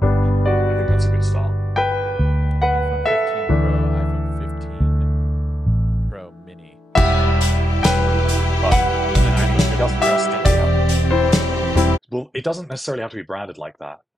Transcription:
0.02 G1 G3 B3 D4
0.46 F#4 D5
0.89 G1
1.76 B4 G5
2.19 D2
2.62 B4 F#5
3.06 A4 E5
3.49 D2 E3 A3 D4
4.80 D2
5.66 A1
6.95 E1 G3 E4 G4 E5 F#5, kick, crash
7.41 closed hi-hat
7.83 E1 B4 G5, snare, closed hi-hat
8.29 closed hi-hat
8.71 B4 F#5, kick, closed hi-hat
9.15 B1, kick, closed hi-hat
9.37 closed hi-hat
9.59 snare, closed hi-hat
10.02 G4 E5, closed hi-hat
10.45 E1 E3 C4 G4 D5, kick, closed hi-hat
10.89 closed hi-hat
11.11 E4 C5
11.32 snare, closed hi-hat
11.76 E1 G3 C4 E4, closed hi-hat

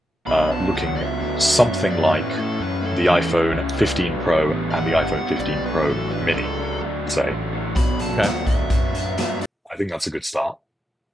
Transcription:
0.26 B1 B2 F#3 B3 D4 B5
0.49 B2 F#3 B3 D4 A5
0.73 C#2 B2 F#3 B3 D4 F#5
0.96 B2 F#3 B3 D4 E5
1.19 D2 B2 F#3 B3 D4
1.43 B2 F#3 B3 D4
1.66 F#2 B2 F#3 B3 D4
1.90 B2 F#3 B3 D4 D5
2.14 A2 E3 A3 C#4 E4 B4
2.36 A2 E3 A3 C#4 E4 A4
2.60 F#2 A2 E3 A3 C#4 E4 B4
2.81 A2 E3 A3 C#4 E4
2.86 A4
3.05 E2 A2 E3 A3 C#4 E4
3.28 A2 E3 A3 C#4 E4
3.51 C#2 A2 E3 A3 C#4 E4
3.75 B2 G3 B3 D4
3.98 B1 B2 G3 B3 D4
4.23 B2 G3 B3 D4
4.47 A1 B2 G3 B3 D4
4.71 B2 G3 B3 D4 F#5
4.93 G1 B2 G3
4.97 B3 D4
5.17 B2 G3 B3 D4, muted picked electric bass stroke
5.39 B1 B2 G3 B3 D4 D5
5.63 B2 G3 B3 D4 B4
5.87 A1 D3 F#3 A3 D4 A4
6.11 D3 F#3 A3 D4 B4
6.33 C#2 D3 F#3 A3 D4 A4
6.58 D3 F#3 A3 D4
6.82 D2 D3 F#3 A3 D4
7.06 D3 F#3 A3 D4
7.30 A1 D3 F#3 A3 D4
7.53 D3 F#3 A3 D4
7.76 B1 B2 F#3 B3 D4 B5, kick, closed hi-hat
7.99 B2 F#3 B3 D4 A5, closed hi-hat
8.21 D2 B2 F#3 B3 D4, snare, closed hi-hat
8.27 F#5
8.44 B2 F#3 B3 D4 E5, kick, closed hi-hat
8.69 F#2 B2 F#3 B3 D4, kick, closed hi-hat
8.93 B2 F#3 B3 D4, closed hi-hat
9.16 G2 B2 F#3 B3 D4, snare, closed hi-hat
9.40 B2 F#3 B3 D4 D5, closed hi-hat

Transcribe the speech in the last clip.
uh, looking something like the iPhone 15 Pro and the iPhone 15 Pro Mini, say. Okay. I think that's a good start